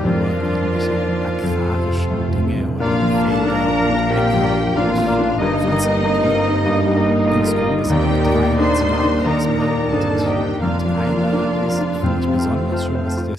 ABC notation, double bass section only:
X:1
M:4/4
L:1/8
Q:1/4=89
K:Bb
V:1 name="Double bass section" clef=bass
F,,4 F,,3 z | B,,,6 A,,,2 | G,,,8 | E,,6 G,,2 |
F,,4 F,,3 z |]